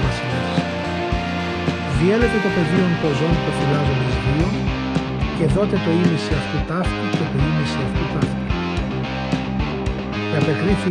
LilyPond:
<<
  \new Staff \with { instrumentName = "Tonewheel organ" } { \time 4/4 \key c \minor \tempo 4 = 110 <f bes d' f'>1 | <g bes ees' g'>2 <g c' ees' g'>2 | <g c' ees' g'>2~ <g c' ees' g'>8 <aes ees' aes' ees''>4 <c' ees' c'' g''>8~ | <c' ees' c'' g''>2.~ <c' ees' c'' g''>8 <c' ees' g'>8~ |
<c' ees' g'>2~ <c' ees' g'>8 <aes ees' aes' ees''>4 <c' ees' g' c''>8 | }
  \new Staff \with { instrumentName = "Tenor saxophone" } { \time 4/4 \key c \minor d'8 c'8 d'8 ees'16 f'4.~ f'16 r8 | g'8. bes8. c'2 r8 | r1 | r1 |
r1 | }
  \new Staff \with { instrumentName = "Distorted electric guitar" } { \clef bass \time 4/4 \key c \minor <bes, d f bes d'>8 <bes, d f bes d'>8 <bes, d f bes d'>8 <bes, d f bes d'>8 <bes, d f bes d'>8 <bes, d f bes d'>8 <bes, d f bes d'>8 <bes, d f bes d'>8 | <ees g bes ees'>8 <ees g bes ees'>8 <ees g bes ees'>8 <ees g bes ees'>8 <c g c' ees'>8 <c g c' ees'>8 <c g c' ees'>8 <c g c' ees'>8 | <c g>16 <c g>16 <c g c'>8. <c g>16 <d a>16 <c g>16 <c g>16 <c g>16 <aes ees' aes'>4 <g d' g'>8 | r8 <aes ees' aes'>8. <c g>16 <ees bes ees'>8. <c g>16 <c g>16 <c g>16 <c g>8 <f c' f'>8 |
<c g>16 <c g>16 <c g c'>8. <c g>16 <d a>16 <c g>16 <c g>16 <c g>16 <aes ees' aes'>4 <g d' g'>8 | }
  \new Staff \with { instrumentName = "Overdriven electric guitar" } { \clef bass \time 4/4 \key c \minor <bes, d bes d' f'>8 <bes, d bes d' f'>8 <bes, d bes d' f'>8 <bes, d bes d' f'>8 <bes, d bes d' f'>8 <bes, d bes d' f'>8 <bes, d bes d' f'>8 <bes, d bes d' f'>8 | <ees bes ees' g'>8 <ees bes ees' g'>8 <ees bes ees' g'>8 <ees bes ees' g'>8 <c ees g ees' g'>8 <c ees g ees' g'>8 <c ees g ees' g'>8 <c ees g ees' g'>8 | <c g>16 <c g>16 <c g c'>8. <c g>16 <d a>16 <c g>16 <c g>16 <c g>16 <aes ees' aes'>4 <g d' g'>8 | r8 <aes ees' aes'>8. <c g>16 <ees bes ees'>8. <c g>16 <c g>16 <c g>16 <c g>8 <f c' f'>8 |
<c g>16 <c g>16 <c g c'>8. <c g>16 <d a>16 <c g>16 <c g>16 <c g>16 <aes ees' aes'>4 <g d' g'>8 | }
  \new Staff \with { instrumentName = "Fingered electric bass" } { \clef bass \time 4/4 \key c \minor bes,,16 r16 f,4 f,16 r16 f,8. f,8. bes,16 r16 | ees,16 r16 bes,,4 d,16 r16 c,8. g,16 d,8 c,8 | c,16 c,16 c,8. c,16 d,16 c,16 c,16 c,16 aes,4 g,8 | r8 aes,8. c,16 ees,8. c,16 c,16 c,16 c,8 f,8 |
c,16 c,16 c,8. c,16 d,16 c,16 c,16 c,16 aes,4 g,8 | }
  \new DrumStaff \with { instrumentName = "Drums" } \drummode { \time 4/4 <hho bd>8 hho8 <hho sn>8 hho8 <hho bd>16 sn16 hho8 <hho sn>8 <hho bd>8 | <hho bd>8 hho16 sn16 <hho sn>8 hho8 <bd sn>8 sn16 sn16 toml8 tomfh16 tomfh16 | <cymc bd>16 sn16 bd8 <rb sn>8 bd16 sn16 <bd rb>8. sn16 <rb sn>8 <cymc bd>8 | bd8 bd8 <rb sn>8 bd8 rb8 bd16 sn16 <rb sn>8 bd8 |
<bd rb>4 <rb sn>8 bd8 <bd rb>4 <rb sn>8 bd8 | }
>>